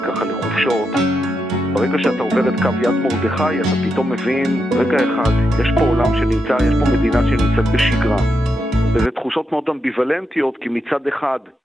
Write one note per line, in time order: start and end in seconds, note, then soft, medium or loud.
0.00 0.96 A3 medium
0.00 0.14 C#4 soft
0.00 1.01 E4 medium
0.00 0.14 E4 soft
0.00 0.15 A4 medium
0.00 0.42 C#5 soft
0.00 0.15 E5 medium
0.04 0.12 A3 soft
0.13 0.28 A3 medium
0.13 0.28 C#4 medium
0.13 0.27 E4 medium
0.13 0.26 A4 medium
0.13 0.69 E5 medium
0.27 0.40 A3 soft
0.27 0.41 C#4 soft
0.27 0.41 E4 soft
0.27 0.42 A4 medium
0.41 0.55 A2 medium
0.41 0.55 E3 medium
0.41 0.55 A3 medium
0.41 0.56 C#4 medium
0.41 0.55 E4 medium
0.41 0.54 A4 medium
0.41 1.23 C#5 medium
0.55 0.67 A3 soft
0.55 0.68 C#4 medium
0.55 0.69 E4 soft
0.55 0.69 A4 medium
0.68 0.82 A3 medium
0.68 0.83 C#4 medium
0.68 0.82 E4 medium
0.68 0.81 A4 medium
0.68 1.02 E5 medium
0.82 0.95 A3 soft
0.82 0.96 C#4 soft
0.82 0.96 E4 soft
0.82 0.96 A4 soft
0.94 1.22 F#2 medium
0.94 1.23 C#3 medium
0.94 1.21 F#3 medium
0.94 1.22 A3 medium
0.94 3.10 A3 medium
0.94 1.98 C#4 loud
0.94 1.23 C#4 medium
0.94 1.23 F#4 medium
1.23 1.36 F#3 medium
1.23 1.36 A3 soft
1.23 1.36 C#4 medium
1.23 1.35 F#4 medium
1.23 2.03 C#5 soft
1.36 1.49 F#3 soft
1.36 1.49 A3 soft
1.36 1.50 C#4 soft
1.36 1.49 F#4 soft
1.49 1.76 F#2 medium
1.49 1.77 C#3 medium
1.49 1.75 F#3 medium
1.49 1.76 A3 medium
1.49 1.77 C#4 medium
1.49 3.63 F#4 medium
1.49 1.77 F#4 medium
1.77 2.17 F#3 medium
1.77 2.16 A3 medium
1.77 2.16 C#4 medium
1.77 2.14 F#4 medium
1.77 2.29 F#5 medium
2.04 2.10 B3 medium
2.04 2.57 C#5 medium
2.15 2.29 F#3 soft
2.15 2.30 A3 soft
2.15 2.30 C#4 soft
2.15 2.29 F#4 soft
2.30 2.43 F#3 soft
2.30 2.44 A3 medium
2.30 2.80 A3 medium
2.30 2.43 C#4 medium
2.30 2.42 F#4 medium
2.30 2.83 F#5 medium
2.43 2.56 F#3 soft
2.43 2.57 A3 soft
2.43 2.57 C#4 soft
2.43 2.57 F#4 medium
2.57 2.70 F#2 medium
2.57 2.70 C#3 medium
2.57 2.70 F#3 medium
2.57 2.71 A3 medium
2.57 2.70 C#4 medium
2.57 2.69 F#4 medium
2.57 3.37 C#5 medium
2.70 2.82 F#3 soft
2.70 2.83 A3 soft
2.70 2.84 C#4 soft
2.70 2.84 F#4 soft
2.83 3.10 F#3 medium
2.83 3.10 A3 medium
2.83 3.10 C#4 medium
2.83 3.61 C#4 medium
2.83 3.11 F#4 medium
2.83 3.90 F#5 medium
3.10 3.37 F#2 medium
3.10 3.37 C#3 medium
3.10 3.36 F#3 medium
3.10 4.98 A3 medium
3.10 3.37 A3 medium
3.10 3.37 C#4 medium
3.10 3.38 F#4 medium
3.37 3.50 F#3 medium
3.37 3.50 A3 medium
3.37 3.49 C#4 medium
3.37 3.48 F#4 medium
3.37 4.18 C#5 medium
3.50 3.63 F#3 soft
3.50 3.63 A3 soft
3.50 3.64 C#4 soft
3.50 3.63 F#4 soft
3.63 3.90 F#2 medium
3.63 3.91 C#3 medium
3.63 3.88 F#3 medium
3.63 3.89 A3 medium
3.63 3.90 C#4 medium
3.63 5.03 F#4 medium
3.63 3.91 F#4 medium
3.89 4.30 F#3 medium
3.89 4.30 A3 medium
3.89 4.29 C#4 medium
3.89 4.28 F#4 medium
3.89 4.44 F#5 medium
4.18 4.71 C#5 medium
4.30 4.41 F#3 soft
4.30 4.41 A3 soft
4.30 4.42 C#4 soft
4.30 4.43 F#4 medium
4.42 4.56 F#3 medium
4.42 4.57 A3 medium
4.42 4.56 C#4 medium
4.42 4.55 F#4 medium
4.42 5.03 F#5 medium
4.57 4.70 F#3 soft
4.57 4.71 A3 soft
4.57 4.71 C#4 soft
4.57 4.70 F#4 soft
4.71 4.84 F#2 medium
4.71 4.84 C#3 medium
4.71 4.84 F#3 medium
4.71 4.85 A3 medium
4.71 4.96 B3 medium
4.71 4.83 C#4 medium
4.71 4.82 F#4 medium
4.71 5.51 C#5 medium
4.83 4.95 F#3 soft
4.83 4.95 A3 soft
4.83 4.96 C#4 soft
4.83 4.97 F#4 soft
4.96 5.10 A3 medium
4.96 5.25 A3 medium
4.96 5.80 C#4 medium
4.96 5.11 C#4 medium
4.96 5.10 E4 medium
4.96 5.08 A4 medium
5.09 5.22 A3 soft
5.09 5.22 C#4 soft
5.09 5.23 E4 soft
5.09 5.23 A4 soft
5.22 6.01 A1 medium
5.22 5.50 A2 medium
5.22 5.50 E3 medium
5.22 5.48 A3 medium
5.22 7.39 A3 medium
5.22 5.49 C#4 medium
5.22 5.50 E4 medium
5.22 5.50 A4 medium
5.50 5.64 A3 medium
5.50 5.63 C#4 medium
5.50 5.63 E4 medium
5.50 5.62 A4 medium
5.50 6.31 C#5 soft
5.63 5.77 A3 soft
5.63 5.77 C#4 soft
5.63 5.77 E4 soft
5.63 5.77 A4 soft
5.76 6.04 A2 medium
5.76 6.04 E3 medium
5.76 6.02 A3 medium
5.76 6.03 C#4 medium
5.76 6.02 E4 loud
5.76 7.91 E4 soft
5.76 6.04 E4 medium
5.76 6.05 A4 medium
6.03 6.38 G#1 medium
6.03 6.44 A3 soft
6.03 6.45 C#4 soft
6.03 6.59 E4 medium
6.03 6.44 E4 soft
6.03 6.43 A4 soft
6.03 6.59 E5 medium
6.32 6.84 C#5 soft
6.44 6.56 A3 soft
6.44 6.57 C#4 soft
6.44 6.58 E4 soft
6.44 6.58 A4 soft
6.57 7.03 A1 medium
6.57 6.71 A3 medium
6.57 6.72 C#4 medium
6.57 6.86 D4 medium
6.57 6.70 E4 medium
6.57 6.69 A4 medium
6.57 7.12 E5 medium
6.70 6.84 A3 soft
6.70 6.84 C#4 soft
6.70 6.84 E4 soft
6.70 6.84 A4 medium
6.84 6.98 A2 medium
6.84 6.98 E3 medium
6.84 6.98 A3 medium
6.84 7.09 C#4 medium
6.84 6.98 C#4 medium
6.84 6.97 E4 medium
6.84 6.96 A4 medium
6.84 7.65 C#5 medium
6.97 7.10 A3 soft
6.97 7.11 C#4 soft
6.97 7.12 E4 soft
6.97 7.11 A4 soft
7.11 7.34 G#1 medium
7.11 7.25 A3 medium
7.11 9.06 C#4 medium
7.11 7.25 C#4 medium
7.11 7.24 E4 medium
7.11 7.23 A4 medium
7.11 8.18 E5 medium
7.24 7.37 A3 soft
7.24 7.38 C#4 soft
7.24 7.39 E4 soft
7.24 7.38 A4 soft
7.38 8.15 A1 medium
7.38 7.65 A2 medium
7.38 7.65 E3 medium
7.38 7.64 A3 medium
7.38 9.06 A3 medium
7.38 7.65 C#4 medium
7.38 7.66 E4 medium
7.38 7.66 A4 medium
7.65 7.78 A3 medium
7.65 7.79 C#4 medium
7.65 7.79 E4 medium
7.65 7.77 A4 medium
7.65 7.79 B4 medium
7.78 7.91 A3 soft
7.78 7.90 C#4 soft
7.78 7.91 E4 soft
7.78 7.91 A4 medium
7.78 8.45 C#5 soft
7.91 8.18 A2 medium
7.91 8.18 E3 medium
7.91 8.15 A3 medium
7.91 8.17 C#4 medium
7.91 9.06 E4 medium
7.91 8.18 E4 medium
7.91 8.18 A4 medium
8.17 8.52 B1 medium
8.17 8.58 A3 medium
8.17 8.58 C#4 medium
8.17 8.56 E4 medium
8.17 8.55 A4 medium
8.17 8.72 E5 medium
8.46 8.98 C#5 soft
8.57 8.70 A3 soft
8.57 8.72 C#4 soft
8.57 8.71 E4 medium
8.57 8.71 A4 medium
8.71 8.94 A1 medium
8.71 8.85 A3 medium
8.71 8.85 C#4 medium
8.71 8.84 E4 medium
8.71 8.83 A4 medium
8.71 9.06 E5 medium
8.84 8.98 A3 soft
8.84 8.98 C#4 soft
8.84 8.98 E4 medium
8.84 8.98 A4 medium
8.98 9.06 A1 medium
8.98 9.06 A2 medium
8.98 9.06 E3 medium
8.98 9.06 A3 medium
8.98 9.06 C#4 medium
8.98 9.06 E4 medium
8.98 9.06 A4 medium
8.98 9.06 C#5 medium